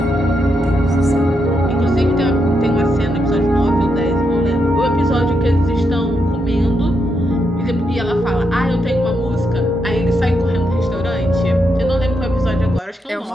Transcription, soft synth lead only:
0.95 1.48 G#4 medium
1.46 1.58 A#4 medium
1.57 1.67 G#4 medium
1.65 1.74 F#4 medium
1.73 1.88 G#4 medium
1.87 2.33 F#4 medium
2.31 3.21 G#4 medium
3.23 3.69 G#4 medium
3.67 6.39 A#4 loud
7.78 7.97 G#4 medium
7.99 8.22 G#4 medium
8.21 8.91 A#4 medium
8.89 9.15 C5 medium
9.14 10.01 A#4 loud
10.02 10.72 A#4 loud
10.71 10.95 C5 loud
10.93 11.85 C#5 loud
11.83 12.75 C5 loud
12.73 12.79 A#4 loud

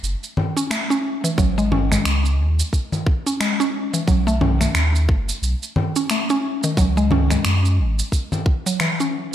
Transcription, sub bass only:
0.03 0.15 F#1 medium
1.38 1.97 G#1 loud
2.05 2.40 C#2 medium
2.38 2.62 D#2 medium
4.08 4.67 B1 loud
4.74 5.10 D#2 loud
5.09 5.32 F#1 medium
5.42 5.55 B1 medium
6.77 7.36 C#2 loud
7.45 7.80 F#2 loud
7.79 8.02 G#1 medium

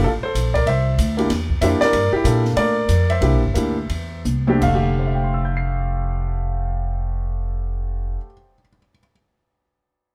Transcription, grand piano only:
0.04 0.11 F4 medium
0.04 0.09 A4 medium
0.23 0.54 A4 medium
0.23 0.53 C5 medium
0.54 0.66 A#4 medium
0.54 0.65 D5 medium
0.67 1.16 C5 medium
0.67 1.15 E5 medium
1.17 1.28 A#3 medium
1.17 1.28 D4 medium
1.17 1.29 E4 medium
1.17 1.29 G4 medium
1.61 1.93 A#3 medium
1.61 1.93 D4 medium
1.61 1.93 E4 medium
1.61 1.94 G4 medium
1.61 1.69 C5 medium
1.61 1.66 E5 medium
1.81 2.12 A#4 medium
1.81 2.10 D5 loud
2.13 2.44 E4 medium
2.13 2.42 G4 medium
2.24 2.72 A#3 medium
2.24 2.73 D4 soft
2.24 2.73 F4 medium
2.24 2.74 A4 medium
2.57 3.07 A#4 medium
2.57 3.11 D5 medium
3.10 4.22 C5 medium
3.10 4.21 E5 medium
3.21 3.40 A#3 medium
3.21 3.40 D4 soft
3.21 3.41 E4 medium
3.21 3.41 G4 medium
3.54 3.74 A#3 medium
3.54 3.75 D4 soft
3.54 3.75 E4 soft
3.54 3.75 G4 medium
4.47 4.49 F2 medium
4.47 4.60 A3 medium
4.47 4.60 C4 medium
4.47 4.61 D4 medium
4.47 4.61 G4 medium
4.58 8.16 D3 medium
4.63 8.25 A3 medium
4.63 8.17 F5 medium
4.75 8.33 G4 medium
4.99 8.53 C5 soft
5.07 8.61 E5 soft
5.15 8.69 G5 soft
5.24 8.78 C6 soft
5.34 8.88 E6 soft
5.45 8.99 G6 soft
5.57 9.11 C7 soft

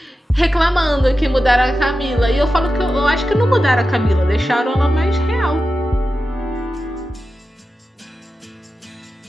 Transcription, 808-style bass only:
0.30 0.97 G1 loud
1.00 1.84 G1 loud
1.82 2.16 F#1 medium
2.18 3.31 G1 loud
3.35 4.02 G2 loud
4.05 4.42 D2 loud
4.40 4.51 D3 medium
4.75 5.89 D2 loud
5.92 7.06 E1 loud
7.10 7.77 E1 loud

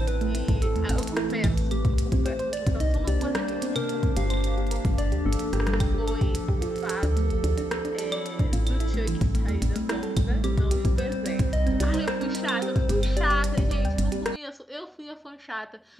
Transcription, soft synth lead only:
0.01 0.09 C5 medium
0.08 0.64 B4 loud
0.62 1.44 A4 medium
1.71 2.27 G4 medium
2.26 2.54 C5 loud
2.53 2.82 D5 medium
2.80 3.09 D#5 loud
3.07 3.77 D5 loud
3.76 4.18 A#4 loud
4.17 4.98 F5 loud
4.98 5.27 D5 loud
5.26 6.35 A4 loud
10.44 11.00 G4 loud
10.98 11.54 C5 loud
11.53 11.80 D#5 loud
11.80 12.09 D5 loud
12.07 13.18 C5 loud
13.17 14.36 D5 loud

